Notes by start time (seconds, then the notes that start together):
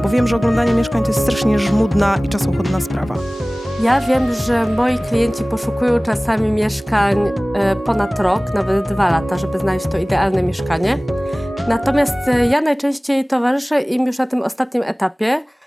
Already playing: C#2 D#4 F#4 B4 C#5 D#5
0.05 B3
0.18 B1 F#3, kick, closed hi-hat
0.30 B3
0.42 B1 C#4 D#5, kick, closed hi-hat, mid tom
0.55 D#4, mid tom
0.67 B1 F#4, snare, closed hi-hat
0.80 D#4
0.92 B1 C#4 C#5, closed hi-hat
1.04 B3, mid tom
1.17 C#2 F3 C#4 F4 G#4 C#5, kick, closed hi-hat
1.29 G#3
1.41 C#2 C#4, closed hi-hat, cowbell
1.54 F4
1.66 C#2 F5, snare, closed hi-hat
1.79 F4
1.91 D#2 C#4, kick, closed hi-hat, cowbell
2.03 G#3
2.16 C#2 F3, kick, closed hi-hat
2.28 G#3
2.41 C#2 C#4, closed hi-hat, mid tom, cowbell
2.53 F4, mid tom
2.65 C#2 F5, snare, closed hi-hat
2.78 F4
2.90 C#2 C#4, closed hi-hat
3.02 G#3, mid tom
3.15 F#1 C#4 F#4 G#4 C#5, kick, closed hi-hat, downlifter
3.40 F#1 B4, kick, closed hi-hat
3.65 F#1 C#5, closed hi-hat
3.89 G#1 F5, closed hi-hat
4.14 F#1 D#5, kick, closed hi-hat
4.39 F#1, kick, closed hi-hat, mid tom
4.52 mid tom
4.64 F#1, closed hi-hat
4.88 F#1, closed hi-hat
5.01 mid tom
5.13 C#2 C#4 F4 G#4 C#5, kick, closed hi-hat
5.38 C#2, closed hi-hat
5.63 C#2, closed hi-hat
5.88 D#2, closed hi-hat
6.13 C#2, kick, closed hi-hat
6.37 C#2, closed hi-hat, mid tom
6.50 mid tom
6.62 C#2, closed hi-hat
6.87 C#2, closed hi-hat
6.99 mid tom
7.12 B1 B3 D#4 F#4 B4 C#5, kick, closed hi-hat
7.36 B1 B4, kick, closed hi-hat
7.61 B1 C#5, closed hi-hat
7.86 C#2 F5, closed hi-hat
8.11 B1 D#5, kick, closed hi-hat
8.36 B1, kick, closed hi-hat, mid tom
8.48 mid tom
8.60 B1, closed hi-hat
8.85 B1, closed hi-hat
8.98 mid tom
9.10 C#2 C#4 F4 G#4 B4 C#5, kick, closed hi-hat
9.35 C#2, closed hi-hat
9.60 C#2, closed hi-hat
9.84 D#2, kick, closed hi-hat
10.09 C#2, kick, closed hi-hat
10.34 C#2, closed hi-hat, mid tom
10.47 mid tom
10.59 C#2 C#4 F4 G#4 B4, closed hi-hat
10.83 C#2, closed hi-hat
10.96 mid tom
11.08 F#1 C#4 F#4 G#4 C#5, kick, closed hi-hat
11.33 F#1 D#5, kick, closed hi-hat
11.58 F#1 F5, snare, closed hi-hat
11.83 G#1 F#5, closed hi-hat
12.08 F#1 F#5, kick, closed hi-hat
12.32 F#1, kick, closed hi-hat, mid tom
12.45 mid tom